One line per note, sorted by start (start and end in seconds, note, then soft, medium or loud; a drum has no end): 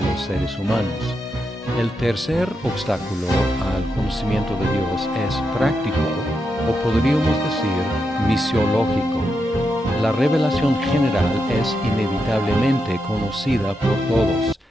0.00 0.10 C#2 medium
0.00 0.10 C#3 medium
0.00 0.64 G#3 medium
0.00 0.32 G#3 medium
0.00 0.68 C#4 medium
0.00 0.32 C#4 medium
0.00 0.32 E4 medium
0.00 0.32 G#4 medium
0.00 0.34 G#5 medium
0.34 0.42 C#2 soft
0.34 0.43 C#3 soft
0.34 0.43 G#3 soft
0.34 0.42 C#4 soft
0.34 0.44 C#4 soft
0.34 0.43 E4 soft
0.34 0.67 E5 medium
0.67 0.75 B1 medium
0.67 0.76 B2 medium
0.67 0.98 D#3 medium
0.67 1.99 F#3 medium
0.67 2.32 B3 medium
0.67 0.98 D#4 medium
0.67 0.98 F#4 medium
0.67 0.98 B4 medium
0.67 1.64 D#5 medium
0.67 cymbal swell medium
1.00 1.09 B1 soft
1.00 1.08 B2 soft
1.00 1.09 D#3 soft
1.00 1.09 D#4 soft
1.00 1.09 F#4 soft
1.33 1.41 B1 soft
1.33 1.42 B2 soft
1.33 1.42 D#3 soft
1.33 1.42 B3 soft
1.33 1.42 D#4 soft
1.66 1.74 B1 medium
1.66 1.75 B2 medium
1.66 1.97 D#3 medium
1.66 1.97 D#4 medium
1.66 1.97 F#4 medium
1.66 1.97 B4 medium
1.66 1.99 C#5 medium
1.99 2.07 G1 soft
1.99 2.08 G2 soft
1.99 2.32 F3 soft
1.99 2.08 G3 soft
1.99 2.07 F4 soft
1.99 2.08 F4 soft
1.99 2.07 G4 soft
1.99 2.32 D5 medium
2.32 2.40 G1 soft
2.32 2.41 G2 soft
2.32 2.41 G3 soft
2.32 2.63 A#3 medium
2.32 2.42 D4 soft
2.32 2.41 F4 soft
2.32 2.43 F4 soft
2.32 2.64 A#4 medium
2.64 2.72 G1 soft
2.64 2.74 G2 soft
2.64 2.96 G3 soft
2.64 3.12 C4 medium
2.64 2.96 F4 medium
2.64 2.95 G4 medium
2.64 2.95 B4 medium
2.64 3.29 C5 medium
2.98 3.06 G1 soft
2.98 3.06 G2 soft
2.98 3.06 G3 soft
2.98 3.06 F4 soft
2.98 3.07 F4 soft
2.98 3.07 G4 soft
3.29 3.61 C2 medium
3.29 5.89 E3 medium
3.29 8.52 G3 medium
3.29 3.91 C4 medium
3.29 8.51 C4 medium
3.29 3.61 G4 medium
3.29 3.92 C5 loud
3.29 3.61 C5 medium
3.29 8.53 C5 medium
3.29 5.89 E5 medium
3.29 9.18 G5 medium
3.29 8.53 G5 medium
3.29 sub drop medium
3.33 5.90 E4 medium
3.63 3.72 C2 soft
3.63 3.71 G4 soft
3.63 3.71 C5 medium
3.95 4.04 C2 medium
3.95 4.60 A#3 medium
3.95 4.05 G4 medium
3.95 4.62 A#4 medium
4.28 4.36 C2 medium
4.28 4.38 C2 medium
4.28 4.37 G4 medium
4.28 4.37 C5 medium
4.60 4.70 C2 medium
4.60 4.71 C2 medium
4.60 5.59 C4 medium
4.60 4.92 G4 medium
4.60 5.58 C5 medium
4.60 4.92 C5 medium
5.27 5.36 C2 medium
5.27 5.37 C2 soft
5.27 5.35 G4 soft
5.57 5.69 C2 medium
5.57 5.91 E4 medium
5.57 5.68 G4 medium
5.57 5.68 C5 soft
5.57 5.92 E5 medium
5.62 5.70 C2 medium
5.92 6.02 D#2 medium
5.92 6.03 D#2 medium
5.92 8.53 G3 medium
5.92 8.56 D#4 medium
5.92 6.25 D#4 medium
5.92 6.23 G4 medium
5.92 6.23 C5 medium
5.92 8.56 D#5 medium
5.92 6.26 D#5 medium
6.25 6.35 D#2 medium
6.25 6.35 D#2 soft
6.25 6.92 A#3 medium
6.25 6.34 G4 soft
6.25 6.92 A#4 medium
6.25 6.33 C5 medium
6.57 6.67 D#2 medium
6.57 6.66 G4 medium
6.57 6.65 A#4 medium
6.90 7.00 D#2 medium
6.90 7.01 D#2 medium
6.90 7.25 C4 medium
6.90 6.99 G4 medium
6.90 6.98 C5 medium
6.90 7.24 C5 medium
7.24 7.33 D#2 medium
7.24 7.34 D#2 medium
7.24 7.57 D#4 medium
7.24 7.55 G4 medium
7.24 7.54 C5 medium
7.24 7.57 D#5 medium
7.58 7.90 A#3 medium
7.58 7.91 A#4 medium
7.88 7.98 D#2 soft
7.88 7.98 D#2 medium
7.88 8.53 C4 medium
7.88 7.97 G4 medium
7.88 7.96 A#4 medium
7.88 8.55 C5 medium
8.22 8.30 D#2 medium
8.22 8.31 D#2 medium
8.22 8.31 G4 medium
8.22 8.31 C5 medium
8.54 8.63 F1 medium
8.54 8.63 F2 medium
8.54 13.81 F3 medium
8.54 13.66 F3 medium
8.54 9.19 C4 medium
8.54 13.66 C4 medium
8.54 8.86 G#4 medium
8.54 8.86 C5 medium
8.54 13.78 C5 medium
8.54 9.20 C5 medium
8.54 13.82 F5 medium
8.54 13.77 C6 medium
8.88 8.96 F1 medium
8.88 8.97 F2 medium
8.88 8.96 G#4 medium
8.88 8.96 C5 medium
9.20 9.30 F1 medium
9.20 9.30 F2 medium
9.20 9.88 A#3 medium
9.20 9.28 G#4 medium
9.20 9.87 A#4 medium
9.20 13.82 F5 medium
9.53 9.62 F1 medium
9.53 9.63 F2 medium
9.53 9.62 G#4 medium
9.53 9.61 C5 medium
9.84 9.95 F1 medium
9.84 9.96 F2 medium
9.84 10.84 C4 medium
9.84 10.17 G#4 medium
9.84 10.85 C5 medium
9.84 10.17 C5 medium
10.52 10.62 F1 soft
10.52 10.62 F2 medium
10.52 10.61 G#4 medium
10.82 11.17 C#4 medium
10.82 10.94 C5 medium
10.82 11.18 C#5 medium
10.86 10.95 F1 medium
10.86 10.95 F2 medium
10.86 10.94 G#4 medium
11.17 11.27 F1 medium
11.17 11.27 F2 medium
11.17 11.50 C4 medium
11.17 11.49 G#4 medium
11.17 11.51 C5 medium
11.17 11.49 C5 medium
11.49 11.60 F1 medium
11.49 11.60 F2 medium
11.49 12.16 G3 medium
11.49 11.59 G#3 medium
11.49 12.16 G4 medium
11.49 11.60 C5 medium
11.84 11.93 F1 medium
11.84 11.93 F2 medium
11.84 11.92 G#3 medium
11.84 11.92 F4 medium
12.16 12.27 F1 medium
12.16 12.26 F2 medium
12.16 12.49 G#3 medium
12.16 12.25 G#4 medium
12.16 12.50 G#4 medium
12.16 12.25 C5 medium
12.48 12.59 F1 medium
12.48 12.59 F2 medium
12.48 12.82 C4 medium
12.48 12.81 G#4 medium
12.48 12.81 C5 medium
12.48 12.83 C5 medium
13.15 13.25 F1 soft
13.15 13.25 F2 medium
13.15 13.23 G#4 medium
13.49 13.58 F1 medium
13.49 13.58 F2 soft
13.49 13.57 G#4 medium
13.49 13.57 C5 medium
13.81 13.90 C2 medium
13.81 13.91 C2 medium
13.81 14.53 C3 medium
13.81 14.53 E3 medium
13.81 14.53 C4 medium
13.81 14.53 E4 loud
13.81 14.12 G4 medium
13.81 14.53 C5 medium
13.81 14.12 C5 medium
13.81 14.53 E5 medium
13.81 14.53 G5 medium
14.14 14.23 C2 soft
14.14 14.23 C2 medium
14.14 14.22 G4 medium
14.14 14.22 C5 soft
14.47 14.53 C2 medium
14.47 14.53 G4 medium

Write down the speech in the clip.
los seres humanos. El tercer obstáculo al conocimiento de Dios es práctico o podríamos decir misiológico. La revelación general es inevitablemente conocida por todos,